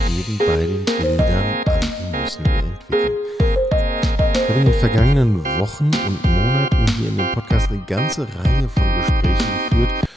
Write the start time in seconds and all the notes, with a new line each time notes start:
0.40 A#3 C4 G#4
0.87 A#3 C4 G#4 A#4, snare
1.03 C5
1.19 A#3 C4 G#4 D#5, kick
1.66 A#3 C4 G#4 D#5, kick
1.82 snare
2.13 A#3 C4 G#4
2.45 A#3 C4 G#4, kick
2.92 A#3 C4 G#4
3.40 A#3 C4 G#4 A#4, kick
3.56 C5
3.71 A#3 C4 G#4 D#5, kick
4.03 kick, snare
4.19 A#3 C4 G#4 D#5, kick
4.35 C5, snare
4.66 A#3 C4 G#4 A#4, kick
4.97 C4 F4 G4, kick
5.45 C4 F4 G4
5.92 C4 F4 G4, snare
6.24 C4 F4 G4, kick
6.71 C4 F4 G4, kick
6.87 snare
7.18 C4 F4 G4
7.50 C4 D#4 G4, kick
7.97 C4 D#4 G4
8.45 C4 D#4 G4, kick
8.76 C4 D#4 G4, kick
9.08 kick
9.24 C4 D#4 G4, kick
9.40 cross-stick, snare
9.71 C4 D#4 G4, kick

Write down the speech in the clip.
eben bei den Bildern an. Die müssen wir entwickeln. Ich habe in den vergangenen Wochen und Monaten hier in dem Podcast eine ganze Reihe von Gesprächen geführt,